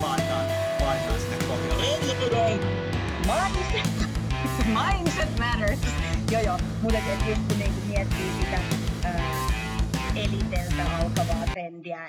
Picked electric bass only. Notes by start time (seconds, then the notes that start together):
0.19 G1
0.79 G1
1.10 G1
1.42 G1
1.71 G1
2.02 G1
2.32 G1
2.63 G1
3.24 A1
3.54 C2
3.70 A1
3.85 A1
4.00 A1
4.15 A1
4.30 C2
4.61 A1
4.91 A1
5.07 C2
5.22 A1
5.37 A1
5.52 A1
5.83 D2
5.98 E2
6.13 A1
6.44 A1
6.59 A1
6.90 A1
7.20 C2
7.36 A1
7.66 A1
7.96 A1
8.11 A1
8.42 C2
8.57 A1
8.72 A1
8.87 A1
9.02 A1
9.18 C2
9.48 A1
9.79 A1
9.95 C2
10.10 A1
10.25 A1
10.40 A1
10.71 D2
10.86 E2
11.01 A1
11.31 A1
11.47 C2